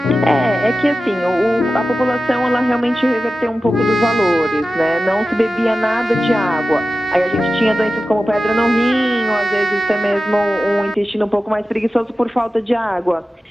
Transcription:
X:1
M:4/4
L:1/8
Q:"Swing" 1/4=66
K:Ebm
V:1 name="Muted trumpet"
^F2 =F ^D3 D z | A2 G F3 G2 | B z A G3 E2 |]
V:2 name="Grand piano"
[=B,,^F,^G,^C^D]3 [G,=B,D=F]4- [G,B,DF] | [B,,G,A,=DA]4- [B,,G,A,DA] [=D,B,f]3 | [E,,E,G,Df]8 |]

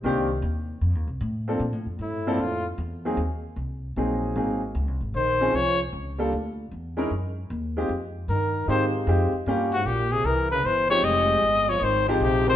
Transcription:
X:1
M:4/4
L:1/8
Q:"Swing" 1/4=153
K:Fm
V:1 name="Trumpet"
z8 | z2 =E2 F z3 | z8 | z2 c2 d z3 |
z8 | z2 B2 c z3 | z _G =G A B =B c d | e3 d c E G c |]
V:2 name="Upright piano"
[E,B,C=DG] z6 [F,B,CD=A] | z3 [F,B,C=D=A] z3 [_G,B,CE_A] | z4 [_G,B,CEA]2 [G,B,CEA] z | z3 [F,CDEA] z3 [G,B,=DF=A] |
z3 [A,DE=EB] z3 [A,C_EFG] | z4 [A,CEFG]2 [A,CEFG] z | [G,B,DFG] z6 [F,A,CEG]- | [F,A,CEG]2 z3 [F,A,CEG]2 [F,A,CEB] |]
V:3 name="Trombone" clef=bass
z8 | z2 =A,,2 A,, z3 | z8 | z2 E,2 F, z3 |
z8 | z2 E,2 E, z3 | z A,, B,, C, =E, D, E, F, | A,3 F, E, G,, C, E, |]
V:4 name="Upright bass" clef=bass
C,,2 E,,2 (3F,, E,, C,, =A,,2 | (3B,, =A,, F,, G,,2 F,,2 =E,,2 | E,,2 C,,2 B,,,2 A,,,2 | (3D,, C,, A,,, B,,,2 C,,2 D,,2 |
=D,,2 =E,,2 _G,,2 _E,,2 | F,,2 G,,2 A,,2 F,, z | G,,2 B,,,2 C,,2 G,,,2 | F,,,2 G,,,2 A,,,2 B,,,2 |]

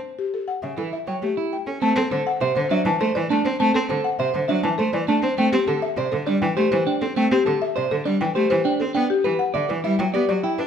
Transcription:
X:1
M:3/4
L:1/16
Q:1/4=101
K:Am
V:1 name="Marimba"
z G A ^f e A e g G z g A | [K:Dmix] a A c f e c e a A d a c | a A c f e c e a A d a c | g G A e d A d g G c g A |
g G A e d A d g G c g A | g G B f e B e g G d g B |]
V:2 name="Clean electric guitar"
z4 z E z ^c z E z2 | [K:Dmix] C z A z c z D z c z D z | C z A z c z D z c z D z | C z A z c z D z c z D z |
C z A z c z D z c z D z | D z B z d z E z d z E z |]
V:3 name="Cello" clef=bass
z4 ^C, E, z ^F, A, z2 ^C | [K:Dmix] A, C D, z C, D, F, E, A, E, A, C | A, C D, z C, D, F, E, A, E, A, C | A, C D, z C, D, G, E, A, E, z C |
A, C D, z C, D, G, E, A, E, z C | B, z E, z D, E, G, F, B, F, z D |]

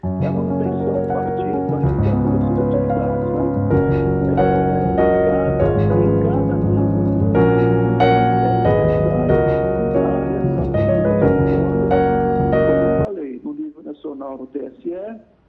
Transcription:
X:1
M:3/4
L:1/16
Q:1/4=96
K:F#
V:1 name="Grand piano"
z12 | z12 | [CFA]4 [Acf]4 [FAd]4 | [EGc]2 [EGB]8 z2 |
[CFA]4 [Acf]4 [GBd]4 | [FAd]4 [FAc]4- [FAc] d c B | [CFA]4 [Acf]4 [FAd]4 |]
V:2 name="Grand piano" clef=bass
F,, C, A, C F A c f A F C C, | C,, G,, B, C E B c e B E C G,, | F,,, C,, F, C F, C F, C,, C F, C C,, | G,,, G,, E, C E, C E, G,, C E, C G,, |
A,,, A,, F, A, C A, F, A,, G,,, D,, F, B, | C,, C, F, A, C A, F, C, C,, G,, E, G, | F,,, C,, F, A, C A, F, C,, A, C A, C,, |]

